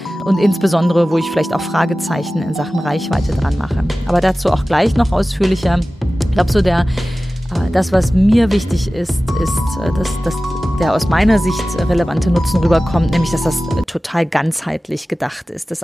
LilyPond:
<<
  \new Staff \with { instrumentName = "Synth bell" } { \time 4/4 \key fis \phrygian \tempo 4 = 156 b''8. a''16 g''4 b''8. a''16 b''4 | g''4~ g''16 a''8 g''16 r8 fis''8 g''4 | r1 | r1 |
r1 | r1 | cis'''8. b''16 a''4 cis'''8. b''16 cis'''4 | a''4~ a''16 b''8 cis'''2~ cis'''16 |
b''8. a''16 g''4 b''8. a''16 b''4 | }
  \new Staff \with { instrumentName = "Analog synth pad" } { \time 4/4 \key fis \phrygian <e b e'>1~ | <e b e'>1 | r1 | r1 |
r1 | r1 | r1 | r1 |
r1 | }
  \new Staff \with { instrumentName = "Tine electric piano" } { \time 4/4 \key fis \phrygian e8 g8 b8 e'8 fis'8 e'8 b8 g8 | e8 g8 b8 e'8 fis8 e'8 b8 g8 | r1 | r1 |
r1 | r1 | fis8 a8 cis'8 fis'8 fis''8 fis'8 cis'8 a8 | fis8 a8 cis'8 fis'8 fis''8 fis'8 cis'8 a8 |
e8 g8 b8 e'8 fis'8 e'8 b8 g8 | }
  \new Staff \with { instrumentName = "808-style bass" } { \clef bass \time 4/4 \key fis \phrygian r1 | r1 | fis,,8 fis,,8 r8 fis,,2 fis,,8 | r8 fis,,4~ fis,,16 a,,8. fis,,8 r8 a,,8 |
e,,8 e,,4 e,,2 e,8~ | e,8 e,,4 b,,8. g,16 e,,8 r8 e,,8 | fis,,8 fis,,8 r8 fis,,2 fis,,8 | r8 fis,,4~ fis,,16 a,,8. fis,,8 r8 a,,8 |
e,,8 e,,16 e,,8 g,,16 e,,2 e,8 | }
  \new DrumStaff \with { instrumentName = "Drums" } \drummode { \time 4/4 r4 r4 r4 r4 | r4 r4 r4 r4 | <cymc hh bd>8 <hh bd>16 bd16 hh8 bd8 \tuplet 3/2 { <hh sn>16 r16 r16 hh16 hh16 hh16 hh16 hh16 hh16 <hh bd>16 r16 r16 } | hh8 <hh bd>16 bd16 hh4 <hh sn>8 <hh bd>8 hh8 bd8 |
<hh bd>8 <hh bd>16 bd16 hh8 bd8 \tuplet 3/2 { <hh sn>16 r16 r16 hh16 hh16 hh16 hh16 hh16 hh16 <hh bd>16 r16 r16 } | r8 bd16 bd16 r8 bd8 sn8 bd8 r8 bd8 | <hh bd>8 <hh bd>16 bd16 hh8 bd8 \tuplet 3/2 { <hh sn>16 r16 r16 hh16 hh16 hh16 hh16 hh16 hh16 <hh bd>16 r16 r16 } | hh8 <hh bd>16 bd16 hh4 <hh sn>8 <hh bd>8 hh8 bd8 |
<hh bd>8 <hh bd>16 bd16 hh8 bd8 \tuplet 3/2 { <hh sn>16 r16 r16 hh16 hh16 hh16 hh16 hh16 hh16 <hh bd>16 r16 r16 } | }
>>